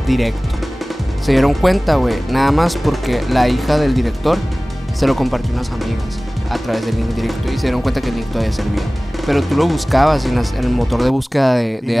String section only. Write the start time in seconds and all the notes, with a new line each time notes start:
Already playing: A#3 C4 F4 G4 A4
0.44 A#3 C4 F4 G4 A4
0.53 A#3 C4 F4 G4 A4
0.99 A#3 C4 F4 G4 A4
1.92 A#3 C4 F4 G4 A4
2.02 A#3 C4 F4 G4 A4
2.47 A#3 C4 F4 G4 A4
3.40 A#3 C4 F4 G4 A4
3.77 A#3 C4 F4 G4 A4
3.96 G#3 A#3 D#4 F4 G4
4.88 G#3 A#3 D#4 F4 G4
4.98 G#3 A#3 D#4 F4 G4
5.43 G#3 A#3 D#4 F4 G4
6.36 G#3 A#3 D#4 F4 G4
6.46 G#3 A#3 D#4 F4 G4
6.92 G#3 A#3 D#4 F4 G4
7.85 G#3 A#3 D#4 F4 G4
7.94 G#3 A#3 D#4 F4 G4
8.40 G#3 A#3 D#4 F4 G4
9.33 G#3 A#3 D#4 F4 G4
9.70 G#3 A#3 D#4 F4 G4
9.88 A#3 C4 F4 G4 A4
10.81 A#3 C4 F4 G4 A4
10.91 A#3 C4 F4 G4 A4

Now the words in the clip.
directo. Se dieron cuenta, güey, nada más porque la hija del director se lo compartió unas amigas a través del link directo y se dieron cuenta que el link todavía servía. Pero tú lo buscabas y en, el motor de búsqueda de, de.